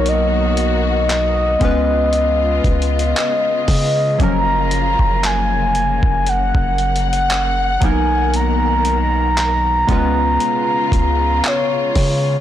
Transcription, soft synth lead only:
X:1
M:4/4
L:1/16
Q:"Swing 16ths" 1/4=58
K:F#
V:1 name="Soft synth lead"
d12 d4 | a4 g4 f3 f3 g2 | a12 c4 |]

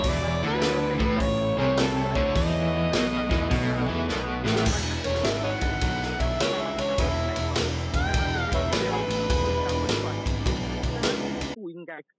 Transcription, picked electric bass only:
X:1
M:4/4
L:1/8
Q:"Swing" 1/4=104
K:Emix
V:1 name="Picked electric bass" clef=bass
E,,, D,,2 A,,, A,,, =C,,2 D,, | E,,2 B,,, E,, B,,, E,, B,,, A,,, | E,,, E,,, G,,, G,,, B,,, B,,, C,, C,, | E,,, E,,, E,,, E,,, E,,, E,,, A,,, A,,, |
E,,, E,,, G,,, G,,, B,,, B,,, C,, C,, |]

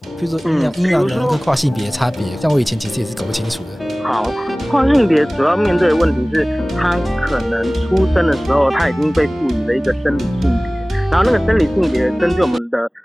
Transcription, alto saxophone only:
X:1
M:3/4
L:1/8
Q:"Swing" 1/4=171
K:Cdor
V:1 name="Alto saxophone"
z6 | z6 | z6 | z3 E2 F |
G G B2 F2 | D4- D z | E2 F2 G2 | B3 E2 F |
G G A2 F2 | D3 z2 F- | F2 G2 =E _E- | E3 _G2 z |]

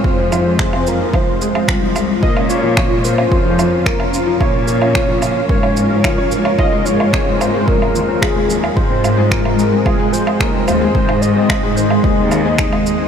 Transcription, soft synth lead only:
X:1
M:4/4
L:1/8
Q:1/4=110
K:Fm
V:1 name="Soft synth lead"
c3 B c2 z2 | e d2 c3 B2 | d4 d3 z | e d2 c B2 A2 |
c2 B2 A c B c | c e2 c e4 |]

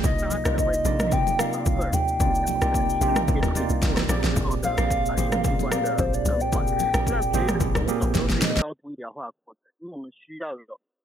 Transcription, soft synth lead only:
X:1
M:4/4
L:1/16
Q:"Swing 16ths" 1/4=111
K:Bbmix
V:1 name="Soft synth lead"
e4 e4 g2 f2 f2 g2- | g12- g2 z2 | z2 f6 f4 c d d g- | g8- g3 z3 e2 |]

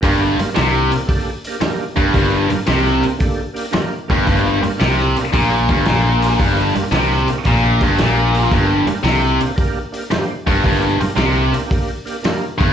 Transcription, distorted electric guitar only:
X:1
M:4/4
L:1/8
Q:"Swing" 1/4=113
K:Gm
V:1 name="Distorted electric guitar" clef=bass
G,, z C, z4 G,, | G,, z C, z4 G,, | G,, z C, z B,, G,, B,,2 | G,, z C, z B,, G,, B,,2 |
G,, z C, z4 G,, | G,, z C, z4 G,, |]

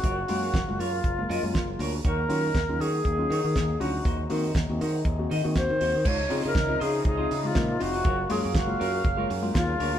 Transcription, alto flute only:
X:1
M:4/4
L:1/16
Q:"Swing 16ths" 1/4=120
K:Db
V:1 name="Alto flute"
G6 F8 z2 | B6 A8 G2- | G2 z8 z2 c4 | d3 B3 A2 A3 F3 G2- |
G2 A2 G4 z4 F4 |]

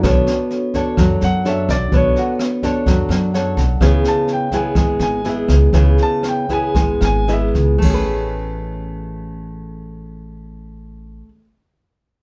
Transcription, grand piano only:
X:1
M:4/4
L:1/8
Q:1/4=121
K:A
V:1 name="Grand piano"
z4 z f e d | c F z6 | z a =g ^g2 g e z | z a =g ^g2 g [^de] z |
z8 | z8 |]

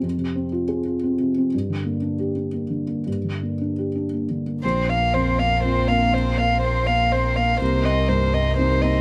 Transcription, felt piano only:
X:1
M:3/4
L:1/8
Q:1/4=121
K:Bbmix
V:1 name="Felt piano"
(3[F,,C] C, C (3F A F (3C C, C | (3G,, D, B, (3D G D (3B, D, B, | (3G,, D, B, (3D G D (3B, D, B, | B,,,2 F,,2 [B,CF]2- |
[B,CF]6 | C,,2 G,,2 [B,CE]2 |]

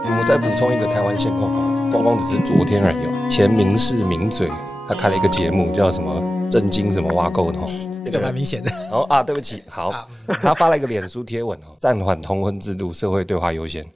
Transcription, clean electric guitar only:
X:1
M:6/8
L:1/8
Q:3/8=40
K:F#
V:1 name="Clean electric guitar"
A,, D E D E A | C, B, E B, E G | [F,CDA]6- | [F,CDA]6 |]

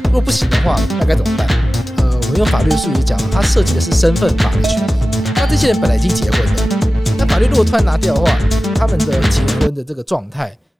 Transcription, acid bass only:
X:1
M:4/4
L:1/16
Q:"Swing 16ths" 1/4=124
K:Am
V:1 name="Acid bass" clef=bass
A,, z A,, z A,, G,, A, G, z A,, A, A,, _B,, z B,, z | A,, z A,, z A,, G,, A, G, A,, A,, A,, A,, z G,, G, z | A,, z A,, z A,, G,, A, G, A,, A,, A,, A,, z G,, G, z | A,, z A,, z A,, G,, A, G, A,, A,, A,, A,, z G,, G, z |
A,, z A,, z A,, G,, A, G, A,, A,, A, E, G,,2 C, C |]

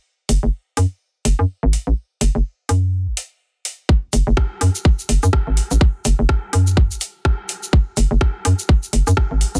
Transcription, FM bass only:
X:1
M:4/4
L:1/16
Q:"Swing 16ths" 1/4=125
K:F#m
V:1 name="FM bass" clef=bass
z2 F,,, F,,, z2 F,, z3 F,,, F,, z G,,, z A,,, | z2 F,,, F,,, z2 F,,3 F,,, z6 | z2 F,,, F,,, z2 F,, z3 F,,, F,, z G,,, z A,,, | z2 F,,, F,,, z2 F,,3 F,,, z6 |
z2 F,,, F,,, z2 F,, z3 F,,, F,, z G,,, z A,,, |]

